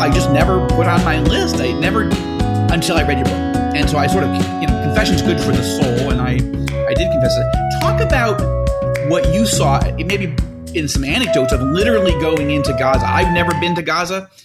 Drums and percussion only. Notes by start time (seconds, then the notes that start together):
0.12 kick, shaker
0.41 kick, shaker
0.69 kick, shaker
0.84 shaker
0.97 snare, shaker
1.26 kick, shaker
1.55 shaker
1.84 shaker
2.11 snare, shaker
2.40 kick, shaker
2.55 shaker
2.69 kick, shaker
2.97 kick, shaker
3.26 snare, shaker
3.54 shaker
3.83 kick, shaker
4.12 shaker
4.39 snare, shaker
4.68 kick, shaker
4.97 kick, snare
5.11 snare
5.40 snare
5.53 snare
5.82 snare
5.96 snare
6.10 kick, shaker
6.39 kick, shaker
6.67 finger snap, shaker
6.96 kick, shaker
7.25 shaker
7.53 kick, shaker
7.81 finger snap, shaker
8.10 kick, shaker
8.39 shaker
8.67 kick, shaker
8.95 finger snap, shaker
9.24 kick, shaker
9.53 shaker
9.81 kick, shaker
10.10 finger snap, shaker
10.38 kick, shaker
10.67 shaker
10.95 kick, shaker
11.23 finger snap, shaker
11.52 kick, shaker
11.80 shaker
12.09 kick, shaker
12.37 finger snap, shaker
12.65 shaker
12.94 kick, shaker
13.22 kick, shaker
13.50 finger snap, shaker